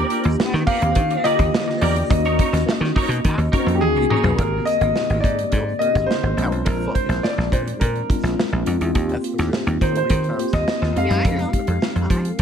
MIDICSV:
0, 0, Header, 1, 8, 480
1, 0, Start_track
1, 0, Key_signature, -3, "major"
1, 0, Tempo, 571429
1, 1764, Time_signature, 4, 2, 24, 8
1, 10424, End_track
2, 0, Start_track
2, 0, Title_t, "Grand piano"
2, 0, Program_c, 0, 0
2, 561, Note_on_c, 0, 77, 100
2, 954, Note_off_c, 0, 77, 0
2, 984, Note_on_c, 0, 77, 76
2, 1042, Note_on_c, 0, 75, 122
2, 1044, Note_off_c, 0, 77, 0
2, 1525, Note_on_c, 0, 74, 89
2, 1537, Note_off_c, 0, 75, 0
2, 1762, Note_on_c, 0, 75, 83
2, 1771, Note_off_c, 0, 74, 0
2, 3149, Note_on_c, 0, 67, 67
2, 3167, Note_off_c, 0, 75, 0
2, 3199, Note_on_c, 0, 68, 97
2, 3205, Note_off_c, 0, 67, 0
2, 3433, Note_off_c, 0, 68, 0
2, 3446, Note_on_c, 0, 68, 86
2, 3679, Note_on_c, 0, 70, 80
2, 3690, Note_off_c, 0, 68, 0
2, 3909, Note_on_c, 0, 75, 104
2, 3927, Note_off_c, 0, 70, 0
2, 4372, Note_on_c, 0, 74, 83
2, 4410, Note_off_c, 0, 75, 0
2, 4833, Note_off_c, 0, 74, 0
2, 4864, Note_on_c, 0, 75, 90
2, 5094, Note_on_c, 0, 72, 84
2, 5096, Note_off_c, 0, 75, 0
2, 5588, Note_on_c, 0, 70, 79
2, 5603, Note_off_c, 0, 72, 0
2, 5818, Note_off_c, 0, 70, 0
2, 5833, Note_on_c, 0, 72, 76
2, 6076, Note_on_c, 0, 74, 87
2, 6086, Note_off_c, 0, 72, 0
2, 6321, Note_on_c, 0, 72, 66
2, 6327, Note_off_c, 0, 74, 0
2, 6375, Note_off_c, 0, 72, 0
2, 6550, Note_on_c, 0, 70, 66
2, 7004, Note_off_c, 0, 70, 0
2, 8247, Note_on_c, 0, 72, 68
2, 8361, Note_off_c, 0, 72, 0
2, 8374, Note_on_c, 0, 72, 75
2, 8817, Note_off_c, 0, 72, 0
2, 8849, Note_on_c, 0, 75, 88
2, 9219, Note_off_c, 0, 75, 0
2, 9219, Note_on_c, 0, 77, 90
2, 10424, Note_off_c, 0, 77, 0
2, 10424, End_track
3, 0, Start_track
3, 0, Title_t, "Clean electric guitar"
3, 0, Program_c, 1, 27
3, 0, Note_on_c, 1, 70, 87
3, 0, Note_on_c, 1, 74, 90
3, 87, Note_off_c, 1, 70, 0
3, 90, Note_on_c, 1, 67, 74
3, 91, Note_off_c, 1, 74, 0
3, 97, Note_on_c, 1, 70, 66
3, 101, Note_on_c, 1, 74, 76
3, 195, Note_off_c, 1, 74, 0
3, 210, Note_off_c, 1, 70, 0
3, 228, Note_off_c, 1, 67, 0
3, 568, Note_on_c, 1, 67, 90
3, 580, Note_on_c, 1, 70, 96
3, 588, Note_on_c, 1, 74, 118
3, 686, Note_off_c, 1, 74, 0
3, 694, Note_off_c, 1, 70, 0
3, 745, Note_off_c, 1, 67, 0
3, 1046, Note_on_c, 1, 67, 97
3, 1054, Note_on_c, 1, 70, 96
3, 1059, Note_on_c, 1, 74, 120
3, 1160, Note_off_c, 1, 74, 0
3, 1173, Note_off_c, 1, 70, 0
3, 1223, Note_off_c, 1, 67, 0
3, 1525, Note_on_c, 1, 67, 92
3, 1534, Note_on_c, 1, 70, 89
3, 1538, Note_on_c, 1, 74, 85
3, 1639, Note_off_c, 1, 74, 0
3, 1648, Note_off_c, 1, 70, 0
3, 1702, Note_off_c, 1, 67, 0
3, 1895, Note_on_c, 1, 73, 83
3, 1897, Note_on_c, 1, 70, 71
3, 1904, Note_on_c, 1, 63, 63
3, 2002, Note_off_c, 1, 63, 0
3, 2008, Note_off_c, 1, 70, 0
3, 2012, Note_on_c, 1, 63, 68
3, 2015, Note_off_c, 1, 73, 0
3, 2018, Note_on_c, 1, 70, 75
3, 2026, Note_on_c, 1, 73, 85
3, 2124, Note_off_c, 1, 73, 0
3, 2136, Note_off_c, 1, 70, 0
3, 2147, Note_off_c, 1, 63, 0
3, 2484, Note_on_c, 1, 63, 89
3, 2491, Note_on_c, 1, 70, 97
3, 2500, Note_on_c, 1, 73, 104
3, 2600, Note_off_c, 1, 73, 0
3, 2612, Note_off_c, 1, 70, 0
3, 2661, Note_off_c, 1, 63, 0
3, 2958, Note_on_c, 1, 63, 74
3, 2966, Note_on_c, 1, 70, 98
3, 2975, Note_on_c, 1, 73, 92
3, 3078, Note_off_c, 1, 73, 0
3, 3092, Note_off_c, 1, 70, 0
3, 3138, Note_off_c, 1, 63, 0
3, 3446, Note_on_c, 1, 63, 96
3, 3454, Note_on_c, 1, 70, 92
3, 3462, Note_on_c, 1, 73, 94
3, 3560, Note_off_c, 1, 73, 0
3, 3570, Note_off_c, 1, 70, 0
3, 3622, Note_off_c, 1, 63, 0
3, 10424, End_track
4, 0, Start_track
4, 0, Title_t, "Tine electric piano"
4, 0, Program_c, 2, 4
4, 0, Control_c, 2, 64, 127
4, 0, Note_on_c, 2, 58, 79
4, 0, Note_on_c, 2, 62, 77
4, 0, Note_on_c, 2, 65, 82
4, 0, Note_on_c, 2, 67, 96
4, 379, Note_off_c, 2, 58, 0
4, 381, Note_off_c, 2, 62, 0
4, 383, Note_off_c, 2, 65, 0
4, 383, Note_off_c, 2, 67, 0
4, 1035, Note_on_c, 2, 58, 83
4, 1037, Note_on_c, 2, 50, 76
4, 1040, Note_on_c, 2, 65, 83
4, 1044, Note_on_c, 2, 67, 80
4, 1621, Note_off_c, 2, 58, 0
4, 1623, Note_off_c, 2, 50, 0
4, 1624, Note_off_c, 2, 65, 0
4, 1626, Note_off_c, 2, 67, 0
4, 1758, Note_on_c, 2, 58, 70
4, 1762, Note_on_c, 2, 61, 70
4, 1763, Note_on_c, 2, 63, 69
4, 1768, Note_on_c, 2, 66, 85
4, 1773, Control_c, 2, 64, 0
4, 1934, Control_c, 2, 64, 127
4, 2536, Note_off_c, 2, 58, 0
4, 2538, Note_off_c, 2, 61, 0
4, 2539, Note_off_c, 2, 63, 0
4, 2541, Note_off_c, 2, 66, 0
4, 2957, Note_on_c, 2, 58, 88
4, 2958, Note_on_c, 2, 61, 85
4, 2962, Note_on_c, 2, 63, 83
4, 2966, Note_on_c, 2, 66, 103
4, 3542, Note_off_c, 2, 58, 0
4, 3542, Note_off_c, 2, 61, 0
4, 3544, Note_off_c, 2, 63, 0
4, 3546, Note_off_c, 2, 66, 0
4, 3679, Note_on_c, 2, 58, 63
4, 3683, Note_on_c, 2, 60, 57
4, 3685, Note_on_c, 2, 50, 58
4, 3689, Note_on_c, 2, 67, 66
4, 3693, Control_c, 2, 64, 0
4, 3832, Control_c, 2, 64, 127
4, 4457, Note_off_c, 2, 58, 0
4, 4459, Note_off_c, 2, 60, 0
4, 4460, Note_off_c, 2, 50, 0
4, 4462, Note_off_c, 2, 67, 0
4, 4873, Note_on_c, 2, 58, 61
4, 4878, Note_on_c, 2, 60, 58
4, 4880, Note_on_c, 2, 62, 61
4, 4884, Note_on_c, 2, 67, 73
4, 5266, Note_off_c, 2, 58, 0
4, 5269, Note_off_c, 2, 60, 0
4, 5269, Note_off_c, 2, 62, 0
4, 5272, Note_off_c, 2, 67, 0
4, 5351, Note_on_c, 2, 56, 65
4, 5355, Note_on_c, 2, 60, 51
4, 5359, Note_on_c, 2, 62, 52
4, 5363, Note_on_c, 2, 63, 57
4, 5372, Control_c, 2, 64, 0
4, 5414, Note_on_c, 2, 65, 66
4, 5417, Note_off_c, 2, 63, 0
4, 5501, Control_c, 2, 64, 127
4, 6134, Note_off_c, 2, 56, 0
4, 6136, Note_off_c, 2, 60, 0
4, 6138, Note_off_c, 2, 62, 0
4, 6166, Note_off_c, 2, 65, 0
4, 6791, Note_on_c, 2, 56, 64
4, 6795, Note_on_c, 2, 60, 61
4, 6797, Note_on_c, 2, 62, 70
4, 6799, Note_on_c, 2, 65, 80
4, 7186, Note_off_c, 2, 56, 0
4, 7188, Note_off_c, 2, 60, 0
4, 7189, Note_off_c, 2, 62, 0
4, 7190, Note_off_c, 2, 65, 0
4, 7263, Note_on_c, 2, 56, 65
4, 7270, Note_on_c, 2, 60, 66
4, 7271, Note_on_c, 2, 62, 61
4, 7272, Note_on_c, 2, 65, 74
4, 7468, Note_off_c, 2, 56, 0
4, 7472, Note_off_c, 2, 60, 0
4, 7472, Note_off_c, 2, 62, 0
4, 7473, Note_off_c, 2, 65, 0
4, 7504, Note_on_c, 2, 58, 76
4, 7509, Note_on_c, 2, 60, 63
4, 7512, Note_on_c, 2, 65, 79
4, 7515, Note_on_c, 2, 67, 85
4, 7537, Control_c, 2, 64, 0
4, 7689, Control_c, 2, 64, 127
4, 8292, Note_off_c, 2, 58, 0
4, 8294, Note_off_c, 2, 60, 0
4, 8296, Note_off_c, 2, 65, 0
4, 8298, Note_off_c, 2, 67, 0
4, 8715, Note_on_c, 2, 58, 71
4, 8719, Note_on_c, 2, 60, 57
4, 8724, Note_on_c, 2, 65, 63
4, 8726, Note_on_c, 2, 67, 81
4, 9109, Note_off_c, 2, 58, 0
4, 9112, Note_off_c, 2, 60, 0
4, 9114, Note_off_c, 2, 65, 0
4, 9115, Note_off_c, 2, 67, 0
4, 9196, Note_on_c, 2, 56, 70
4, 9201, Note_on_c, 2, 60, 60
4, 9203, Note_on_c, 2, 63, 62
4, 9206, Note_on_c, 2, 67, 73
4, 9217, Control_c, 2, 64, 0
4, 9384, Control_c, 2, 64, 127
4, 9979, Note_off_c, 2, 56, 0
4, 9982, Note_off_c, 2, 60, 0
4, 9982, Note_off_c, 2, 63, 0
4, 9984, Note_off_c, 2, 67, 0
4, 10424, End_track
5, 0, Start_track
5, 0, Title_t, "Slap bass"
5, 0, Program_c, 3, 36
5, 209, Note_on_c, 3, 39, 95
5, 291, Note_off_c, 3, 39, 0
5, 450, Note_on_c, 3, 51, 104
5, 532, Note_off_c, 3, 51, 0
5, 688, Note_on_c, 3, 39, 97
5, 770, Note_off_c, 3, 39, 0
5, 804, Note_on_c, 3, 51, 105
5, 970, Note_off_c, 3, 51, 0
5, 1166, Note_on_c, 3, 39, 94
5, 1248, Note_off_c, 3, 39, 0
5, 1525, Note_on_c, 3, 40, 94
5, 1690, Note_off_c, 3, 40, 0
5, 1766, Note_on_c, 3, 39, 115
5, 2013, Note_off_c, 3, 39, 0
5, 2123, Note_on_c, 3, 39, 82
5, 2205, Note_off_c, 3, 39, 0
5, 2357, Note_on_c, 3, 51, 102
5, 2442, Note_off_c, 3, 51, 0
5, 2592, Note_on_c, 3, 47, 93
5, 2678, Note_off_c, 3, 47, 0
5, 2728, Note_on_c, 3, 51, 96
5, 2809, Note_off_c, 3, 51, 0
5, 2836, Note_on_c, 3, 39, 90
5, 2921, Note_off_c, 3, 39, 0
5, 3077, Note_on_c, 3, 41, 90
5, 3196, Note_off_c, 3, 41, 0
5, 3196, Note_on_c, 3, 39, 97
5, 3316, Note_off_c, 3, 39, 0
5, 3316, Note_on_c, 3, 37, 93
5, 3401, Note_off_c, 3, 37, 0
5, 3556, Note_on_c, 3, 35, 87
5, 3641, Note_off_c, 3, 35, 0
5, 3683, Note_on_c, 3, 32, 90
5, 3848, Note_off_c, 3, 32, 0
5, 4038, Note_on_c, 3, 32, 72
5, 4122, Note_off_c, 3, 32, 0
5, 4281, Note_on_c, 3, 32, 78
5, 4364, Note_off_c, 3, 32, 0
5, 4397, Note_on_c, 3, 44, 77
5, 4564, Note_off_c, 3, 44, 0
5, 4640, Note_on_c, 3, 44, 85
5, 4806, Note_off_c, 3, 44, 0
5, 5002, Note_on_c, 3, 32, 78
5, 5085, Note_off_c, 3, 32, 0
5, 5232, Note_on_c, 3, 32, 78
5, 5319, Note_off_c, 3, 32, 0
5, 5350, Note_on_c, 3, 34, 87
5, 5475, Note_off_c, 3, 34, 0
5, 5475, Note_on_c, 3, 35, 87
5, 5560, Note_off_c, 3, 35, 0
5, 5598, Note_on_c, 3, 34, 90
5, 5765, Note_off_c, 3, 34, 0
5, 5953, Note_on_c, 3, 34, 75
5, 6039, Note_off_c, 3, 34, 0
5, 6197, Note_on_c, 3, 34, 69
5, 6282, Note_off_c, 3, 34, 0
5, 6317, Note_on_c, 3, 46, 88
5, 6485, Note_off_c, 3, 46, 0
5, 6561, Note_on_c, 3, 46, 86
5, 6728, Note_off_c, 3, 46, 0
5, 6915, Note_on_c, 3, 34, 77
5, 7001, Note_off_c, 3, 34, 0
5, 7159, Note_on_c, 3, 34, 86
5, 7244, Note_off_c, 3, 34, 0
5, 7281, Note_on_c, 3, 41, 89
5, 7365, Note_off_c, 3, 41, 0
5, 7400, Note_on_c, 3, 40, 77
5, 7485, Note_off_c, 3, 40, 0
5, 7519, Note_on_c, 3, 39, 100
5, 7687, Note_off_c, 3, 39, 0
5, 7885, Note_on_c, 3, 39, 71
5, 7968, Note_off_c, 3, 39, 0
5, 8119, Note_on_c, 3, 39, 73
5, 8205, Note_off_c, 3, 39, 0
5, 8242, Note_on_c, 3, 51, 87
5, 8409, Note_off_c, 3, 51, 0
5, 8485, Note_on_c, 3, 51, 83
5, 8651, Note_off_c, 3, 51, 0
5, 8846, Note_on_c, 3, 39, 77
5, 8929, Note_off_c, 3, 39, 0
5, 9086, Note_on_c, 3, 39, 78
5, 9170, Note_off_c, 3, 39, 0
5, 9205, Note_on_c, 3, 41, 84
5, 9288, Note_off_c, 3, 41, 0
5, 9325, Note_on_c, 3, 42, 84
5, 9409, Note_off_c, 3, 42, 0
5, 9450, Note_on_c, 3, 41, 90
5, 9615, Note_off_c, 3, 41, 0
5, 9807, Note_on_c, 3, 41, 78
5, 9890, Note_off_c, 3, 41, 0
5, 10042, Note_on_c, 3, 41, 76
5, 10127, Note_off_c, 3, 41, 0
5, 10165, Note_on_c, 3, 53, 87
5, 10332, Note_off_c, 3, 53, 0
5, 10424, End_track
6, 0, Start_track
6, 0, Title_t, "Muted clean electric guitar strokes"
6, 205, Note_on_c, 9, 29, 49
6, 289, Note_off_c, 9, 29, 0
6, 450, Note_on_c, 9, 29, 51
6, 534, Note_off_c, 9, 29, 0
6, 696, Note_on_c, 9, 29, 50
6, 780, Note_off_c, 9, 29, 0
6, 934, Note_on_c, 9, 29, 42
6, 1018, Note_off_c, 9, 29, 0
6, 1170, Note_on_c, 9, 29, 55
6, 1254, Note_off_c, 9, 29, 0
6, 1293, Note_on_c, 9, 29, 43
6, 1377, Note_off_c, 9, 29, 0
6, 1409, Note_on_c, 9, 29, 45
6, 1493, Note_off_c, 9, 29, 0
6, 1650, Note_on_c, 9, 29, 56
6, 1734, Note_off_c, 9, 29, 0
6, 1771, Note_on_c, 9, 29, 49
6, 1855, Note_off_c, 9, 29, 0
6, 2134, Note_on_c, 9, 29, 44
6, 2218, Note_off_c, 9, 29, 0
6, 2364, Note_on_c, 9, 29, 52
6, 2448, Note_off_c, 9, 29, 0
6, 2610, Note_on_c, 9, 29, 52
6, 2694, Note_off_c, 9, 29, 0
6, 2842, Note_on_c, 9, 29, 43
6, 2926, Note_off_c, 9, 29, 0
6, 3088, Note_on_c, 9, 29, 60
6, 3172, Note_off_c, 9, 29, 0
6, 3213, Note_on_c, 9, 29, 42
6, 3297, Note_off_c, 9, 29, 0
6, 3332, Note_on_c, 9, 29, 51
6, 3416, Note_off_c, 9, 29, 0
6, 3570, Note_on_c, 9, 29, 48
6, 3654, Note_off_c, 9, 29, 0
6, 10424, End_track
7, 0, Start_track
7, 0, Title_t, "Muted slap bass strokes"
7, 330, Note_on_c, 9, 29, 52
7, 414, Note_off_c, 9, 29, 0
7, 2237, Note_on_c, 9, 29, 52
7, 2321, Note_off_c, 9, 29, 0
7, 10424, End_track
8, 0, Start_track
8, 0, Title_t, "Drums"
8, 86, Note_on_c, 9, 42, 73
8, 170, Note_off_c, 9, 42, 0
8, 199, Note_on_c, 9, 42, 47
8, 283, Note_off_c, 9, 42, 0
8, 334, Note_on_c, 9, 38, 105
8, 418, Note_off_c, 9, 38, 0
8, 454, Note_on_c, 9, 38, 36
8, 538, Note_off_c, 9, 38, 0
8, 563, Note_on_c, 9, 36, 92
8, 566, Note_on_c, 9, 46, 85
8, 647, Note_off_c, 9, 36, 0
8, 650, Note_off_c, 9, 46, 0
8, 687, Note_on_c, 9, 42, 55
8, 771, Note_off_c, 9, 42, 0
8, 801, Note_on_c, 9, 42, 90
8, 806, Note_on_c, 9, 36, 97
8, 885, Note_off_c, 9, 42, 0
8, 890, Note_off_c, 9, 36, 0
8, 928, Note_on_c, 9, 42, 41
8, 1012, Note_off_c, 9, 42, 0
8, 1052, Note_on_c, 9, 42, 77
8, 1136, Note_off_c, 9, 42, 0
8, 1168, Note_on_c, 9, 36, 96
8, 1173, Note_on_c, 9, 42, 48
8, 1252, Note_off_c, 9, 36, 0
8, 1257, Note_off_c, 9, 42, 0
8, 1297, Note_on_c, 9, 38, 119
8, 1381, Note_off_c, 9, 38, 0
8, 1423, Note_on_c, 9, 38, 41
8, 1507, Note_off_c, 9, 38, 0
8, 1524, Note_on_c, 9, 46, 67
8, 1608, Note_off_c, 9, 46, 0
8, 1649, Note_on_c, 9, 42, 53
8, 1733, Note_off_c, 9, 42, 0
8, 1768, Note_on_c, 9, 36, 127
8, 1775, Note_on_c, 9, 42, 91
8, 1852, Note_off_c, 9, 36, 0
8, 1859, Note_off_c, 9, 42, 0
8, 1889, Note_on_c, 9, 42, 38
8, 1973, Note_off_c, 9, 42, 0
8, 2008, Note_on_c, 9, 36, 93
8, 2010, Note_on_c, 9, 42, 80
8, 2092, Note_off_c, 9, 36, 0
8, 2094, Note_off_c, 9, 42, 0
8, 2132, Note_on_c, 9, 42, 57
8, 2145, Note_on_c, 9, 38, 40
8, 2216, Note_off_c, 9, 42, 0
8, 2229, Note_off_c, 9, 38, 0
8, 2256, Note_on_c, 9, 38, 103
8, 2340, Note_off_c, 9, 38, 0
8, 2385, Note_on_c, 9, 38, 36
8, 2469, Note_off_c, 9, 38, 0
8, 2487, Note_on_c, 9, 36, 92
8, 2499, Note_on_c, 9, 46, 84
8, 2571, Note_off_c, 9, 36, 0
8, 2583, Note_off_c, 9, 46, 0
8, 2618, Note_on_c, 9, 42, 53
8, 2702, Note_off_c, 9, 42, 0
8, 2726, Note_on_c, 9, 42, 94
8, 2727, Note_on_c, 9, 36, 89
8, 2810, Note_off_c, 9, 42, 0
8, 2811, Note_off_c, 9, 36, 0
8, 2847, Note_on_c, 9, 42, 34
8, 2931, Note_off_c, 9, 42, 0
8, 2966, Note_on_c, 9, 36, 100
8, 2971, Note_on_c, 9, 42, 76
8, 3050, Note_off_c, 9, 36, 0
8, 3055, Note_off_c, 9, 42, 0
8, 3094, Note_on_c, 9, 42, 48
8, 3178, Note_off_c, 9, 42, 0
8, 3211, Note_on_c, 9, 48, 61
8, 3295, Note_off_c, 9, 48, 0
8, 3448, Note_on_c, 9, 45, 85
8, 3532, Note_off_c, 9, 45, 0
8, 3564, Note_on_c, 9, 43, 96
8, 3648, Note_off_c, 9, 43, 0
8, 3683, Note_on_c, 9, 42, 77
8, 3684, Note_on_c, 9, 36, 114
8, 3767, Note_off_c, 9, 42, 0
8, 3768, Note_off_c, 9, 36, 0
8, 3924, Note_on_c, 9, 42, 60
8, 4008, Note_off_c, 9, 42, 0
8, 4043, Note_on_c, 9, 42, 47
8, 4127, Note_off_c, 9, 42, 0
8, 4163, Note_on_c, 9, 38, 80
8, 4247, Note_off_c, 9, 38, 0
8, 4282, Note_on_c, 9, 42, 33
8, 4366, Note_off_c, 9, 42, 0
8, 4400, Note_on_c, 9, 36, 82
8, 4407, Note_on_c, 9, 42, 70
8, 4484, Note_off_c, 9, 36, 0
8, 4491, Note_off_c, 9, 42, 0
8, 4525, Note_on_c, 9, 42, 51
8, 4609, Note_off_c, 9, 42, 0
8, 4635, Note_on_c, 9, 42, 72
8, 4640, Note_on_c, 9, 36, 79
8, 4719, Note_off_c, 9, 42, 0
8, 4724, Note_off_c, 9, 36, 0
8, 4885, Note_on_c, 9, 42, 59
8, 4969, Note_off_c, 9, 42, 0
8, 5001, Note_on_c, 9, 36, 80
8, 5002, Note_on_c, 9, 42, 36
8, 5085, Note_off_c, 9, 36, 0
8, 5086, Note_off_c, 9, 42, 0
8, 5130, Note_on_c, 9, 38, 92
8, 5214, Note_off_c, 9, 38, 0
8, 5361, Note_on_c, 9, 42, 60
8, 5445, Note_off_c, 9, 42, 0
8, 5478, Note_on_c, 9, 42, 42
8, 5562, Note_off_c, 9, 42, 0
8, 5594, Note_on_c, 9, 42, 88
8, 5598, Note_on_c, 9, 36, 109
8, 5678, Note_off_c, 9, 42, 0
8, 5682, Note_off_c, 9, 36, 0
8, 5840, Note_on_c, 9, 36, 75
8, 5842, Note_on_c, 9, 42, 58
8, 5924, Note_off_c, 9, 36, 0
8, 5926, Note_off_c, 9, 42, 0
8, 5959, Note_on_c, 9, 42, 41
8, 5973, Note_on_c, 9, 38, 28
8, 6043, Note_off_c, 9, 42, 0
8, 6057, Note_off_c, 9, 38, 0
8, 6084, Note_on_c, 9, 38, 84
8, 6168, Note_off_c, 9, 38, 0
8, 6212, Note_on_c, 9, 38, 27
8, 6296, Note_off_c, 9, 38, 0
8, 6318, Note_on_c, 9, 36, 80
8, 6325, Note_on_c, 9, 42, 66
8, 6402, Note_off_c, 9, 36, 0
8, 6409, Note_off_c, 9, 42, 0
8, 6447, Note_on_c, 9, 42, 48
8, 6531, Note_off_c, 9, 42, 0
8, 6560, Note_on_c, 9, 42, 83
8, 6561, Note_on_c, 9, 36, 80
8, 6644, Note_off_c, 9, 42, 0
8, 6645, Note_off_c, 9, 36, 0
8, 6682, Note_on_c, 9, 42, 29
8, 6766, Note_off_c, 9, 42, 0
8, 6802, Note_on_c, 9, 36, 93
8, 6809, Note_on_c, 9, 42, 67
8, 6886, Note_off_c, 9, 36, 0
8, 6893, Note_off_c, 9, 42, 0
8, 6928, Note_on_c, 9, 42, 38
8, 6933, Note_on_c, 9, 38, 34
8, 7012, Note_off_c, 9, 42, 0
8, 7017, Note_off_c, 9, 38, 0
8, 7052, Note_on_c, 9, 38, 96
8, 7136, Note_off_c, 9, 38, 0
8, 7277, Note_on_c, 9, 42, 63
8, 7361, Note_off_c, 9, 42, 0
8, 7401, Note_on_c, 9, 42, 50
8, 7485, Note_off_c, 9, 42, 0
8, 7519, Note_on_c, 9, 42, 78
8, 7521, Note_on_c, 9, 36, 104
8, 7603, Note_off_c, 9, 42, 0
8, 7605, Note_off_c, 9, 36, 0
8, 7639, Note_on_c, 9, 42, 35
8, 7723, Note_off_c, 9, 42, 0
8, 7762, Note_on_c, 9, 42, 68
8, 7846, Note_off_c, 9, 42, 0
8, 7882, Note_on_c, 9, 42, 46
8, 7896, Note_on_c, 9, 38, 32
8, 7966, Note_off_c, 9, 42, 0
8, 7980, Note_off_c, 9, 38, 0
8, 8006, Note_on_c, 9, 38, 89
8, 8090, Note_off_c, 9, 38, 0
8, 8122, Note_on_c, 9, 42, 30
8, 8206, Note_off_c, 9, 42, 0
8, 8243, Note_on_c, 9, 36, 81
8, 8245, Note_on_c, 9, 42, 70
8, 8327, Note_off_c, 9, 36, 0
8, 8329, Note_off_c, 9, 42, 0
8, 8362, Note_on_c, 9, 42, 50
8, 8446, Note_off_c, 9, 42, 0
8, 8480, Note_on_c, 9, 42, 86
8, 8485, Note_on_c, 9, 36, 88
8, 8564, Note_off_c, 9, 42, 0
8, 8569, Note_off_c, 9, 36, 0
8, 8602, Note_on_c, 9, 42, 31
8, 8686, Note_off_c, 9, 42, 0
8, 8730, Note_on_c, 9, 42, 70
8, 8814, Note_off_c, 9, 42, 0
8, 8845, Note_on_c, 9, 42, 46
8, 8846, Note_on_c, 9, 36, 84
8, 8850, Note_on_c, 9, 38, 32
8, 8929, Note_off_c, 9, 42, 0
8, 8930, Note_off_c, 9, 36, 0
8, 8934, Note_off_c, 9, 38, 0
8, 8969, Note_on_c, 9, 38, 103
8, 9053, Note_off_c, 9, 38, 0
8, 9096, Note_on_c, 9, 38, 33
8, 9180, Note_off_c, 9, 38, 0
8, 9211, Note_on_c, 9, 42, 62
8, 9295, Note_off_c, 9, 42, 0
8, 9329, Note_on_c, 9, 42, 50
8, 9413, Note_off_c, 9, 42, 0
8, 9448, Note_on_c, 9, 36, 113
8, 9453, Note_on_c, 9, 42, 81
8, 9532, Note_off_c, 9, 36, 0
8, 9537, Note_off_c, 9, 42, 0
8, 9567, Note_on_c, 9, 42, 33
8, 9651, Note_off_c, 9, 42, 0
8, 9688, Note_on_c, 9, 36, 80
8, 9689, Note_on_c, 9, 42, 69
8, 9772, Note_off_c, 9, 36, 0
8, 9773, Note_off_c, 9, 42, 0
8, 9805, Note_on_c, 9, 42, 45
8, 9889, Note_off_c, 9, 42, 0
8, 9931, Note_on_c, 9, 38, 96
8, 10015, Note_off_c, 9, 38, 0
8, 10048, Note_on_c, 9, 42, 29
8, 10132, Note_off_c, 9, 42, 0
8, 10165, Note_on_c, 9, 36, 86
8, 10169, Note_on_c, 9, 42, 69
8, 10249, Note_off_c, 9, 36, 0
8, 10253, Note_off_c, 9, 42, 0
8, 10289, Note_on_c, 9, 42, 51
8, 10373, Note_off_c, 9, 42, 0
8, 10424, End_track
0, 0, End_of_file